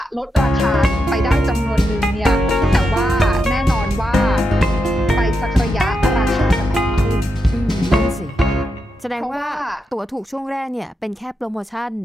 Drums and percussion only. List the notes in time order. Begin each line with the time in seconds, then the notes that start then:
0.36 kick, closed hi-hat
0.60 closed hi-hat
0.83 kick, snare, closed hi-hat
1.08 closed hi-hat
1.20 floor tom
1.31 kick, closed hi-hat
1.44 closed hi-hat
1.55 closed hi-hat
1.78 kick, snare, closed hi-hat
2.02 closed hi-hat, floor tom
2.25 kick, closed hi-hat
2.49 closed hi-hat
2.72 kick, snare, closed hi-hat
2.97 closed hi-hat
3.10 closed hi-hat, floor tom
3.20 kick, closed hi-hat
3.33 closed hi-hat
3.44 closed hi-hat
3.67 kick, snare, closed hi-hat
3.91 closed hi-hat, floor tom
4.14 kick, closed hi-hat
4.38 closed hi-hat
4.61 kick, snare, closed hi-hat
4.86 closed hi-hat
4.98 floor tom
5.09 kick, closed hi-hat
5.33 closed hi-hat
5.56 kick, snare, closed hi-hat
5.80 closed hi-hat, floor tom
6.03 kick, closed hi-hat
6.27 closed hi-hat
6.50 kick, snare, closed hi-hat
6.74 closed hi-hat
6.87 floor tom
6.98 kick, closed hi-hat
7.11 closed hi-hat
7.22 closed hi-hat
7.34 snare
7.45 kick, snare
7.68 snare
7.82 snare
7.92 kick, snare
8.39 kick, crash